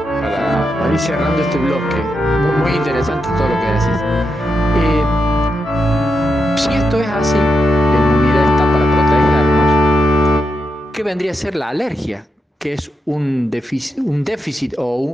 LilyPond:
<<
  \new Staff \with { instrumentName = "Pipe organ" } { \time 6/8 \key d \minor \tempo 4. = 45 << { cis''16 f''16 e''16 d''16 cis''16 e''16 d''8. c''16 bes'16 a'16 | bes'8 f'4 a'8. bes'16 c''8 | d''4. e''4. | <d' a' d''>2.~ |
<d' a' d''>2. | } \\ { e'4. f'4. | g'8. a'16 g'16 f'16 e'4. | d'4. cis'4. | fis'2.~ |
fis'2. | } >> }
  \new Staff \with { instrumentName = "Pipe organ" } { \clef bass \time 6/8 \key d \minor << { cis'8 a8 g8 f4. | d4. e16 f16 g16 f16 e16 d16 | f8. e16 d16 f16 e16 d16 e16 f16 g16 a16 | a2.~ |
a2. | } \\ { <cis, cis>8 <cis, cis>8 <e, e>8 <d, d>8 <c, c>8 <d, d>8 | <bes,, bes,>8 <c, c>8 <d, d>8 <g,, g,>8 <a,, a,>8 <bes,, bes,>8 | <a,, a,>4. <a,, a,>8 <cis, cis>8 <a,, a,>8 | <d, d>2.~ |
<d, d>2. | } >> }
>>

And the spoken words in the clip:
para, ir cerrando este bloque. Muy, interesante todo lo que decís. Eh, si esto es así, la inmunidad está para protegernos, ¿qué vendría a ser la alergia? Que es un déficit, un déficit o,